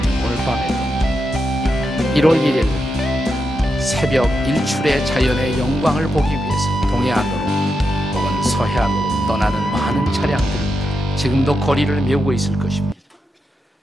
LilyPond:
<<
  \new Staff \with { instrumentName = "Lead electric guitar" } { \time 4/4 \key c \lydian \tempo 4 = 93 r8 g''4 e''8 g''8 e''16 d''16 c''4 | r8 e''8 g''8 d''8 e''4 g''8 d''8 | b'8 r4 a''8 b''8 b''8 a''4~ | a''8 b''4 b''2~ b''8 |
r1 | }
  \new Staff \with { instrumentName = "Distorted electric guitar" } { \clef bass \time 4/4 \key c \lydian <c g c'>2.~ <c g c'>8 <c g c'>8 | <c g c'>2.~ <c g c'>8 <c g c'>8 | <g, d g>2.~ <g, d g>8 <g, d g>8 | <g, d g>2.~ <g, d g>8 <g, d g>8 |
<g, d g>1 | }
  \new Staff \with { instrumentName = "Overdriven electric guitar" } { \clef bass \time 4/4 \key c \lydian <c g c'>2~ <c g c'>8 <c g c'>8 <c g c'>4 | <c g c'>2~ <c g c'>8 <c g c'>8 <c g c'>4 | <g, d g>2~ <g, d g>8 <g, d g>8 <g, d g>4 | <g, d g>2~ <g, d g>8 <g, d g>8 <g, d g>4 |
<g, d g>1 | }
  \new Staff \with { instrumentName = "Picked electric bass" } { \clef bass \time 4/4 \key c \lydian c,8 c,8 c,4 c,8 c8 c,8 c8 | c,8 c,8 c,8 c,8 g,,8 c,8 g,8 fis,,8 | g,,8 g,,8 g,,4 g,,8 g,8 g,,8 g,8 | g,,8 g,,8 g,,8 g,,8 d,8 g,,8 d,8 g,8 |
g,,1 | }
  \new DrumStaff \with { instrumentName = "Drums" } \drummode { \time 4/4 <cymc bd>8 hho8 <hho sn>8 <hho bd>8 hho8 <hho bd>8 <hho sn>8 hho8 | <hho bd>8 hho8 <hho sn>8 <hho bd>8 hho8 <hho bd>8 <hho sn>8 hho8 | <hho bd>8 hho8 <hho sn>8 <hho bd>8 hho8 <hho bd>8 <hho sn>8 hho16 sn16 | <hho bd>8 hho8 <hho sn>8 <hho bd>8 hho8 <hho bd>8 sn16 tommh16 toml16 tomfh16 |
<cymc bd tomfh>4 r4 r4 r4 | }
>>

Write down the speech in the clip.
오늘 밤에도 1월 1일 새벽 일출의 자연의 영광을 보기 위해서 동해안으로 혹은 서해안으로 떠나는 많은 차량들이 지금도 거리를 메우고 있을 것입니다.